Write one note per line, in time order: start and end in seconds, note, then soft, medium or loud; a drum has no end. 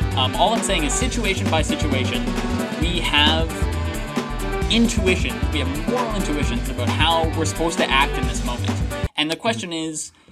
0.00 0.28 G2 medium
0.00 9.06 A3 medium
0.00 2.78 B3 medium
0.00 0.10 B3 medium
0.00 0.10 F#4 medium
0.00 0.10 G4 medium
0.00 0.11 G4 loud
0.00 0.10 A4 medium
0.00 0.97 G5 medium
0.00 kick loud
0.00 shaker soft
0.11 0.20 F#3 medium
0.11 ride loud
0.11 shaker soft
0.24 0.33 G3 loud
0.24 shaker soft
0.33 0.42 D1 medium
0.33 0.42 B3 medium
0.33 ride medium
0.33 shaker medium
0.47 0.78 F#3 medium
0.47 shaker soft
0.56 0.68 B3 medium
0.56 0.68 F#4 medium
0.56 0.68 G4 medium
0.56 0.68 A4 medium
0.56 snare loud
0.56 clap loud
0.56 ride medium
0.56 shaker soft
0.69 0.96 G1 loud
0.69 shaker soft
0.79 0.90 B3 medium
0.79 1.00 B3 loud
0.79 0.90 F#4 medium
0.79 0.90 G4 medium
0.79 0.90 A4 loud
0.79 shaker medium
0.91 1.07 G4 medium
0.91 shaker soft
1.01 1.30 G1 loud
1.01 1.10 G3 medium
1.01 2.80 F#5 medium
1.01 kick loud
1.01 open hi-hat medium
1.01 shaker soft
1.14 snare soft
1.14 shaker soft
1.24 snare medium
1.24 ride medium
1.24 shaker medium
1.36 1.63 G2 medium
1.36 shaker soft
1.46 snare loud
1.46 clap loud
1.46 ride loud
1.46 shaker soft
1.59 kick loud
1.59 shaker soft
1.69 1.80 B3 medium
1.69 1.80 B3 loud
1.69 1.86 D4 medium
1.69 1.80 F#4 medium
1.69 1.80 G4 medium
1.69 1.80 A4 loud
1.69 snare loud
1.69 ride medium
1.69 shaker medium
1.82 2.09 G2 medium
1.82 1.91 B3 medium
1.82 1.91 F#4 medium
1.82 1.91 G4 medium
1.82 1.91 G4 loud
1.82 1.91 A4 medium
1.82 kick medium
1.82 shaker soft
1.91 2.00 F#3 medium
1.91 snare loud
1.91 ride medium
1.91 shaker soft
2.04 2.13 G3 loud
2.04 snare loud
2.04 ride medium
2.04 shaker soft
2.14 2.51 D1 loud
2.14 2.23 B3 medium
2.14 snare loud
2.14 ride medium
2.14 shaker medium
2.27 2.58 F#3 medium
2.27 snare loud
2.27 ride medium
2.27 shaker soft
2.37 2.48 B3 medium
2.37 2.48 F#4 medium
2.37 2.48 G4 medium
2.37 2.48 A4 medium
2.37 snare medium
2.37 clap loud
2.37 ride medium
2.37 shaker soft
2.43 snare medium
2.43 ride medium
2.49 2.56 G2 medium
2.49 snare medium
2.49 ride medium
2.49 shaker soft
2.54 snare medium
2.54 ride medium
2.59 2.81 B3 loud
2.59 2.71 B3 loud
2.59 2.67 E4 medium
2.59 2.71 F#4 medium
2.59 2.71 G4 medium
2.59 2.71 A4 loud
2.59 snare loud
2.59 ride medium
2.59 shaker medium
2.72 2.78 E4 medium
2.72 snare loud
2.72 ride medium
2.72 shaker soft
2.82 3.10 E1 loud
2.82 2.90 E3 medium
2.82 4.61 D4 medium
2.82 8.19 G5 medium
2.82 kick loud
2.82 ride medium
2.82 shaker soft
2.95 snare soft
2.95 shaker soft
3.04 ride medium
3.04 shaker medium
3.17 3.44 E2 medium
3.17 shaker soft
3.26 snare loud
3.26 clap loud
3.26 ride medium
3.26 shaker soft
3.40 kick loud
3.40 shaker soft
3.49 3.61 G3 loud
3.49 3.60 D4 medium
3.49 3.60 F#4 medium
3.49 3.60 G4 medium
3.49 3.60 A4 loud
3.49 ride medium
3.49 shaker medium
3.62 3.89 E2 medium
3.62 3.71 D4 medium
3.62 3.71 E4 loud
3.62 3.71 F#4 medium
3.62 3.71 G4 medium
3.62 3.71 A4 medium
3.62 kick medium
3.62 shaker soft
3.72 3.81 D3 medium
3.72 ride medium
3.72 shaker soft
3.85 3.94 E3 loud
3.85 shaker soft
3.94 4.03 D1 medium
3.94 4.03 A3 medium
3.94 ride medium
3.94 shaker medium
4.07 4.39 D3 medium
4.07 shaker soft
4.17 4.29 D4 medium
4.17 4.29 F#4 medium
4.17 4.29 G4 medium
4.17 4.29 A4 medium
4.17 snare loud
4.17 clap loud
4.17 ride medium
4.17 shaker soft
4.29 4.57 E1 loud
4.29 shaker soft
4.40 4.61 G3 loud
4.40 4.51 D4 medium
4.40 4.51 F#4 medium
4.40 4.51 G4 medium
4.40 4.51 A4 loud
4.40 ride medium
4.40 shaker medium
4.52 4.68 G4 medium
4.52 shaker soft
4.62 4.90 E1 loud
4.62 4.71 E3 medium
4.62 6.41 E4 medium
4.62 kick loud
4.62 open hi-hat medium
4.62 shaker soft
4.75 snare medium
4.75 shaker soft
4.85 snare loud
4.85 ride medium
4.85 shaker medium
4.97 5.24 E2 loud
4.97 5.04 E4 medium
4.97 kick medium
4.97 shaker soft
5.07 5.15 E4 medium
5.07 snare loud
5.07 clap loud
5.07 ride medium
5.07 shaker soft
5.20 kick loud
5.20 shaker soft
5.30 5.41 G3 loud
5.30 5.41 D4 medium
5.30 5.41 F#4 medium
5.30 5.41 G4 medium
5.30 5.41 A4 loud
5.30 ride medium
5.30 shaker medium
5.42 5.70 E2 medium
5.42 5.52 D4 medium
5.42 5.52 E4 loud
5.42 5.52 F#4 medium
5.42 5.52 G4 medium
5.42 5.52 A4 medium
5.42 kick loud
5.42 shaker soft
5.52 5.61 D3 medium
5.52 ride medium
5.52 shaker soft
5.65 5.74 E3 loud
5.65 shaker soft
5.74 5.83 D1 medium
5.74 5.83 A3 medium
5.74 ride medium
5.74 shaker medium
5.87 6.19 D3 medium
5.87 5.94 D4 medium
5.87 snare loud
5.87 shaker soft
5.97 6.09 D4 medium
5.97 6.06 D4 medium
5.97 6.09 F#4 medium
5.97 6.09 G4 medium
5.97 6.09 A4 medium
5.97 clap loud
5.97 ride medium
5.97 shaker soft
6.10 6.37 E1 loud
6.10 ride soft
6.10 shaker soft
6.20 6.41 G3 loud
6.20 6.32 D4 medium
6.20 6.32 F#4 medium
6.20 6.32 G4 medium
6.20 6.32 A4 loud
6.20 snare soft
6.20 ride medium
6.20 shaker medium
6.33 ride soft
6.33 shaker soft
6.43 6.71 G1 loud
6.43 6.51 G3 medium
6.43 9.06 B3 medium
6.43 kick loud
6.43 ride medium
6.43 shaker soft
6.55 snare soft
6.55 shaker soft
6.65 ride medium
6.65 shaker medium
6.78 7.05 G2 medium
6.78 shaker soft
6.87 snare loud
6.87 clap loud
6.87 ride medium
6.87 shaker soft
7.00 kick loud
7.00 shaker soft
7.10 7.22 B3 loud
7.10 7.21 B3 medium
7.10 7.21 F#4 medium
7.10 7.21 G4 medium
7.10 7.21 A4 loud
7.10 ride medium
7.10 shaker medium
7.23 7.50 G2 medium
7.23 7.32 B3 medium
7.23 7.32 F#4 medium
7.23 7.32 G4 loud
7.23 7.32 G4 medium
7.23 7.32 A4 medium
7.23 kick loud
7.23 shaker soft
7.33 7.41 F#3 medium
7.33 ride medium
7.33 shaker soft
7.45 7.54 G3 loud
7.45 shaker soft
7.55 7.64 D1 medium
7.55 7.64 B3 medium
7.55 ride medium
7.55 shaker medium
7.68 7.99 F#3 medium
7.68 shaker soft
7.78 7.90 B3 medium
7.78 7.90 F#4 medium
7.78 7.90 G4 medium
7.78 7.90 A4 medium
7.78 snare loud
7.78 clap loud
7.78 ride medium
7.78 shaker soft
7.91 8.18 G1 loud
7.91 shaker soft
8.00 8.22 B3 loud
8.00 8.12 B3 loud
8.00 8.12 F#4 medium
8.00 8.12 G4 medium
8.00 8.12 A4 loud
8.00 ride medium
8.00 shaker medium
8.14 8.29 G4 medium
8.14 shaker soft
8.23 8.51 G1 loud
8.23 8.32 G3 medium
8.23 9.06 F#5 medium
8.23 kick loud
8.23 open hi-hat medium
8.23 shaker soft
8.35 snare soft
8.35 shaker soft
8.45 snare soft
8.45 ride medium
8.45 shaker medium
8.58 8.85 G2 loud
8.58 shaker soft
8.68 snare loud
8.68 clap loud
8.68 ride loud
8.68 shaker soft
8.81 kick loud
8.81 shaker soft
8.90 9.02 B3 loud
8.90 9.02 B3 medium
8.90 9.06 D4 medium
8.90 9.02 F#4 medium
8.90 9.02 G4 medium
8.90 9.02 A4 loud
8.90 ride medium
8.90 shaker medium
9.03 9.06 G2 medium
9.03 9.06 B3 medium
9.03 9.06 F#4 medium
9.03 9.06 G4 loud
9.03 9.06 G4 medium
9.03 9.06 A4 medium
9.03 kick loud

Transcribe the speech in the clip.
Um, all I'm saying is situation by situation, we have intuitions, we have moral intuitions about how we're supposed to act in this moment. And the question is,